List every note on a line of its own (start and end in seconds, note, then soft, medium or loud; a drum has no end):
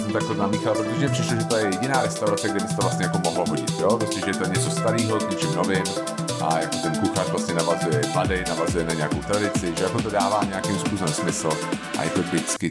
0.00 1.26 A3 medium
0.00 1.26 E4 medium
0.00 1.26 G4 medium
0.00 1.26 B4 medium
0.00 1.26 C5 medium
0.00 0.16 D5 medium
0.09 0.17 E4 loud
0.20 0.25 E3 loud
0.20 0.49 B4 loud
0.31 0.36 E3 loud
0.42 0.46 A3 medium
0.42 swell medium
0.53 0.57 E3 medium
0.53 0.72 B4 medium
0.75 0.82 E4 medium
0.75 1.03 D5 loud
0.85 0.93 A3 medium
0.96 1.01 E3 medium
1.07 1.15 B2 loud
1.07 1.26 E5 medium
1.18 1.26 E3 medium
1.29 1.36 E3 medium
1.29 8.20 E4 medium
1.29 4.73 F#4 medium
1.29 4.73 G4 medium
1.29 1.57 E5 medium
1.29 1.58 G5 loud
1.29 closed hi-hat medium
1.29 cabasa soft
1.40 1.47 E1 medium
1.40 1.44 E3 medium
1.40 closed hi-hat medium
1.40 cabasa soft
1.50 1.58 E1 loud
1.50 1.58 B3 loud
1.50 open hi-hat loud
1.50 cabasa medium
1.61 1.68 E2 medium
1.61 1.69 E4 medium
1.61 1.90 D5 medium
1.61 1.90 F#5 loud
1.61 closed hi-hat medium
1.61 cabasa soft
1.72 1.80 A3 medium
1.72 closed hi-hat medium
1.72 cabasa soft
1.83 1.90 E1 medium
1.83 1.91 E4 loud
1.83 closed hi-hat medium
1.83 cabasa soft
1.94 2.01 E1 loud
1.94 1.99 E3 loud
1.94 2.23 B4 medium
1.94 2.23 D5 loud
1.94 open hi-hat loud
1.94 cabasa loud
2.05 2.12 E1 medium
2.05 2.09 E3 loud
2.05 closed hi-hat medium
2.05 cabasa soft
2.16 2.20 A3 medium
2.16 closed hi-hat medium
2.16 cabasa medium
2.27 2.34 E1 medium
2.27 2.31 E3 medium
2.27 2.46 B4 medium
2.27 2.46 D5 medium
2.27 closed hi-hat medium
2.27 cabasa soft
2.37 2.45 E1 loud
2.37 open hi-hat loud
2.37 cabasa loud
2.48 2.55 E2 medium
2.48 2.56 E4 medium
2.48 2.77 E5 medium
2.48 2.77 G5 medium
2.48 closed hi-hat medium
2.48 cabasa soft
2.59 2.67 A3 medium
2.59 closed hi-hat medium
2.59 cabasa soft
2.70 2.77 E1 medium
2.70 2.75 E3 medium
2.70 closed hi-hat medium
2.70 cabasa soft
2.81 2.88 E1 loud
2.81 2.89 B2 loud
2.81 3.00 D5 medium
2.81 3.00 F#5 medium
2.81 open hi-hat loud
2.81 cabasa medium
2.92 2.99 E1 medium
2.92 2.99 E3 medium
2.92 closed hi-hat medium
2.92 cabasa soft
3.03 3.10 E3 medium
3.03 3.31 D5 medium
3.03 3.31 F#5 loud
3.03 closed hi-hat medium
3.03 cabasa medium
3.14 3.21 E1 medium
3.14 3.18 E3 medium
3.14 closed hi-hat medium
3.14 cabasa soft
3.24 3.32 E1 loud
3.24 3.32 B3 loud
3.24 open hi-hat loud
3.24 cabasa loud
3.35 3.42 E2 medium
3.35 3.43 E4 medium
3.35 3.64 G4 medium
3.35 3.64 E5 loud
3.35 closed hi-hat medium
3.35 cabasa soft
3.46 3.54 A3 medium
3.46 closed hi-hat medium
3.46 cabasa medium
3.57 3.64 E1 medium
3.57 3.65 E4 loud
3.57 closed hi-hat medium
3.57 cabasa soft
3.67 3.75 E1 loud
3.67 3.73 E3 loud
3.67 3.97 G4 medium
3.67 3.97 B4 loud
3.67 open hi-hat loud
3.67 cabasa loud
3.79 3.86 E1 medium
3.79 3.83 E3 loud
3.79 closed hi-hat medium
3.79 cabasa soft
3.90 3.94 A3 medium
3.90 closed hi-hat medium
3.90 cabasa soft
4.00 4.08 E1 medium
4.00 4.05 E3 medium
4.00 4.20 E4 medium
4.00 4.20 C5 medium
4.00 closed hi-hat medium
4.00 cabasa soft
4.11 4.19 E1 loud
4.11 open hi-hat loud
4.11 cabasa medium
4.22 4.29 E2 medium
4.22 4.30 E4 medium
4.22 4.51 D5 medium
4.22 4.51 F#5 loud
4.22 closed hi-hat medium
4.22 cabasa soft
4.33 4.41 A3 medium
4.33 closed hi-hat medium
4.33 cabasa medium
4.44 4.51 E1 medium
4.44 4.49 E3 medium
4.44 closed hi-hat medium
4.44 cabasa soft
4.55 4.62 E1 loud
4.55 4.62 B2 loud
4.55 4.74 G4 medium
4.55 4.74 E5 medium
4.55 open hi-hat loud
4.55 cabasa loud
4.66 4.73 E1 medium
4.66 4.73 E3 medium
4.66 closed hi-hat soft
4.66 cabasa soft
4.77 4.84 E3 medium
4.77 8.21 D4 medium
4.77 12.56 C5 medium
4.77 5.05 C5 medium
4.77 5.05 E5 loud
4.77 closed hi-hat medium
4.77 cabasa medium
4.88 4.95 C2 medium
4.88 4.92 E3 medium
4.88 closed hi-hat medium
4.88 cabasa soft
4.98 5.05 C2 loud
4.98 5.06 B3 loud
4.98 open hi-hat loud
4.98 cabasa medium
5.09 5.16 G1 medium
5.09 5.17 E4 medium
5.09 5.38 B4 medium
5.09 5.38 D5 loud
5.09 closed hi-hat soft
5.09 cabasa soft
5.20 5.28 A3 medium
5.20 closed hi-hat medium
5.20 cabasa soft
5.31 5.38 C2 medium
5.31 5.38 E4 loud
5.31 closed hi-hat medium
5.31 cabasa soft
5.42 5.49 C2 loud
5.42 5.46 E3 loud
5.42 5.71 G4 medium
5.42 5.71 B4 loud
5.42 open hi-hat loud
5.42 cabasa medium
5.52 5.60 C2 medium
5.52 5.57 E3 loud
5.52 closed hi-hat medium
5.52 cabasa soft
5.63 5.68 A3 medium
5.63 closed hi-hat medium
5.63 cabasa soft
5.74 5.82 C2 medium
5.74 5.79 E3 medium
5.74 5.94 G4 medium
5.74 5.94 B4 medium
5.74 closed hi-hat medium
5.74 cabasa soft
5.85 5.92 C2 loud
5.85 open hi-hat loud
5.85 cabasa medium
5.96 6.03 G1 medium
5.96 6.04 E4 medium
5.96 6.25 C5 medium
5.96 6.25 E5 loud
5.96 closed hi-hat medium
5.96 cabasa soft
6.07 6.15 A3 medium
6.07 closed hi-hat medium
6.07 cabasa medium
6.18 6.25 C2 medium
6.18 6.23 E3 medium
6.18 closed hi-hat medium
6.18 cabasa soft
6.28 6.36 C2 loud
6.28 6.36 B2 loud
6.28 6.48 B4 medium
6.28 6.48 D5 medium
6.28 open hi-hat loud
6.28 cabasa medium
6.39 6.47 C2 medium
6.39 6.47 E3 medium
6.39 closed hi-hat soft
6.39 cabasa soft
6.51 6.58 E3 medium
6.51 6.79 E5 medium
6.51 6.79 G5 loud
6.51 closed hi-hat medium
6.51 cabasa medium
6.62 6.68 C2 medium
6.62 6.66 E3 medium
6.62 closed hi-hat soft
6.62 cabasa soft
6.72 6.79 C2 loud
6.72 6.80 B3 loud
6.72 open hi-hat loud
6.72 cabasa medium
6.83 6.90 G1 medium
6.83 6.91 E4 medium
6.83 7.12 E5 medium
6.83 7.12 G5 loud
6.83 closed hi-hat soft
6.83 cabasa soft
6.94 7.02 A3 medium
6.94 closed hi-hat medium
6.94 cabasa medium
7.05 7.12 C2 medium
7.05 7.13 E4 loud
7.05 closed hi-hat medium
7.05 cabasa soft
7.16 7.23 C2 loud
7.16 7.20 E3 loud
7.16 7.45 B4 medium
7.16 7.45 D5 medium
7.16 open hi-hat loud
7.16 cabasa loud
7.27 7.34 C2 medium
7.27 7.31 E3 loud
7.27 closed hi-hat medium
7.27 cabasa soft
7.38 7.42 A3 medium
7.38 closed hi-hat medium
7.38 cabasa soft
7.49 7.55 C2 medium
7.49 7.53 E3 medium
7.49 7.68 B4 medium
7.49 7.68 D5 medium
7.49 closed hi-hat medium
7.49 cabasa soft
7.59 7.66 C2 loud
7.59 open hi-hat loud
7.59 cabasa loud
7.70 7.77 G1 medium
7.70 7.78 F#3 medium
7.70 7.99 E5 medium
7.70 7.99 G5 medium
7.70 closed hi-hat medium
7.70 cabasa soft
7.81 7.89 E3 medium
7.81 closed hi-hat medium
7.81 cabasa medium
7.92 7.99 C2 medium
7.92 7.99 B2 loud
7.92 closed hi-hat soft
7.92 cabasa soft
8.03 8.10 C2 loud
8.03 8.10 E4 loud
8.03 8.22 E5 medium
8.03 8.22 G5 medium
8.03 open hi-hat loud
8.03 cabasa medium
8.14 8.21 C2 loud
8.14 8.21 D3 loud
8.14 closed hi-hat soft
8.14 cabasa soft
8.24 11.69 D4 medium
8.24 11.69 A4 medium
8.24 8.53 D5 medium
8.24 11.69 E5 medium
8.24 11.69 F#5 medium
8.24 8.53 F#5 medium
8.24 kick loud
8.24 snare soft
8.24 closed hi-hat medium
8.24 riser medium
8.24 cabasa soft
8.35 8.42 D2 medium
8.35 8.40 E3 medium
8.35 closed hi-hat soft
8.35 cabasa soft
8.46 8.53 D2 loud
8.46 8.54 B3 loud
8.46 open hi-hat loud
8.46 cabasa loud
8.57 8.64 D1 medium
8.57 8.65 E4 medium
8.57 8.86 C5 medium
8.57 8.86 E5 medium
8.57 closed hi-hat soft
8.57 cabasa soft
8.67 8.75 A3 medium
8.67 kick loud
8.67 snare medium
8.67 closed hi-hat medium
8.67 cabasa medium
8.78 8.86 D2 medium
8.78 8.86 E4 medium
8.78 closed hi-hat medium
8.78 cabasa soft
8.90 8.97 D2 loud
8.90 8.94 E3 medium
8.90 9.10 A4 medium
8.90 9.10 C5 medium
8.90 open hi-hat loud
8.90 cabasa loud
9.01 9.08 D2 medium
9.01 9.05 E3 medium
9.01 closed hi-hat soft
9.01 cabasa soft
9.11 9.19 E3 medium
9.11 9.40 D5 medium
9.11 9.40 F#5 medium
9.11 kick loud
9.11 snare medium
9.11 closed hi-hat medium
9.11 cabasa medium
9.22 9.29 D2 medium
9.22 9.27 E3 medium
9.22 closed hi-hat medium
9.22 cabasa soft
9.33 9.40 D2 loud
9.33 9.41 B3 medium
9.33 open hi-hat loud
9.33 cabasa loud
9.44 9.51 D1 medium
9.44 9.52 E4 medium
9.44 9.73 C5 medium
9.44 9.73 E5 medium
9.44 closed hi-hat soft
9.44 cabasa soft
9.55 9.62 A3 medium
9.55 kick loud
9.55 snare medium
9.55 closed hi-hat medium
9.55 cabasa soft
9.66 9.73 D2 medium
9.66 9.73 E4 loud
9.66 closed hi-hat medium
9.66 cabasa soft
9.77 9.84 D2 loud
9.77 9.81 E3 loud
9.77 9.97 A4 medium
9.77 9.97 C5 medium
9.77 open hi-hat loud
9.77 cabasa medium
9.87 9.95 D2 loud
9.87 9.92 E3 loud
9.87 closed hi-hat soft
9.87 cabasa soft
9.98 10.06 E3 medium
9.98 10.27 D5 medium
9.98 10.27 F#5 loud
9.98 kick loud
9.98 snare medium
9.98 closed hi-hat medium
9.98 cabasa soft
10.09 10.16 D2 medium
10.09 10.14 E3 medium
10.09 closed hi-hat medium
10.09 cabasa soft
10.20 10.27 D2 loud
10.20 10.28 B3 loud
10.20 open hi-hat loud
10.20 cabasa medium
10.31 10.38 D1 medium
10.31 10.38 E4 medium
10.31 10.60 C5 medium
10.31 10.60 E5 medium
10.31 closed hi-hat medium
10.31 cabasa soft
10.42 10.49 A3 medium
10.42 kick loud
10.42 snare medium
10.42 closed hi-hat medium
10.42 cabasa medium
10.53 10.60 D2 medium
10.53 10.60 E4 loud
10.53 closed hi-hat medium
10.53 cabasa soft
10.64 10.71 D2 loud
10.64 10.68 E3 loud
10.64 10.84 A4 medium
10.64 10.84 C5 loud
10.64 open hi-hat loud
10.64 cabasa medium
10.74 10.82 D2 medium
10.74 10.79 E3 loud
10.74 closed hi-hat medium
10.74 cabasa soft
10.85 10.93 E3 medium
10.85 11.14 D5 medium
10.85 11.14 F#5 loud
10.85 kick loud
10.85 snare medium
10.85 closed hi-hat medium
10.85 cabasa soft
10.96 11.03 D2 medium
10.96 11.01 E3 medium
10.96 closed hi-hat medium
10.96 cabasa soft
11.07 11.14 D2 loud
11.07 11.15 B3 medium
11.07 open hi-hat loud
11.07 cabasa medium
11.18 11.25 E4 medium
11.18 11.47 C5 medium
11.18 11.47 E5 loud
11.18 closed hi-hat medium
11.18 cabasa soft
11.28 11.36 A3 medium
11.28 kick loud
11.28 snare medium
11.28 closed hi-hat medium
11.28 cabasa medium
11.39 11.47 D2 medium
11.39 11.47 E4 loud
11.39 closed hi-hat medium
11.39 cabasa soft
11.51 11.58 D2 loud
11.51 11.55 E3 loud
11.51 11.71 A4 medium
11.51 11.71 C5 medium
11.51 open hi-hat loud
11.51 cabasa medium
11.61 11.69 D2 medium
11.61 11.66 E3 loud
11.61 closed hi-hat medium
11.61 cabasa soft
11.72 11.80 E3 medium
11.72 12.56 A3 medium
11.72 12.56 E4 medium
11.72 12.56 G4 medium
11.72 12.56 B4 medium
11.72 12.01 D5 medium
11.72 12.01 F#5 loud
11.72 kick loud
11.72 snare medium
11.72 closed hi-hat medium
11.72 cabasa soft
11.83 11.90 A1 medium
11.83 11.88 E3 medium
11.83 closed hi-hat medium
11.83 cabasa soft
11.94 12.02 B3 loud
11.94 snare medium
11.94 open hi-hat loud
11.94 cabasa medium
12.05 12.12 A2 medium
12.05 12.12 E4 medium
12.05 12.14 C5 medium
12.05 12.14 E5 medium
12.05 closed hi-hat medium
12.05 cabasa soft
12.15 12.23 E3 medium
12.15 12.44 D5 medium
12.15 12.45 F#5 loud
12.15 kick loud
12.15 snare medium
12.15 closed hi-hat medium
12.15 cabasa soft
12.26 12.34 A1 medium
12.26 12.31 E3 medium
12.26 closed hi-hat medium
12.26 cabasa soft
12.37 12.45 A1 loud
12.37 12.45 B3 loud
12.37 snare medium
12.37 open hi-hat loud
12.37 cabasa medium
12.48 12.55 A1 medium
12.48 12.56 E4 medium
12.48 12.56 C5 medium
12.48 12.56 E5 medium
12.48 closed hi-hat medium
12.48 cabasa soft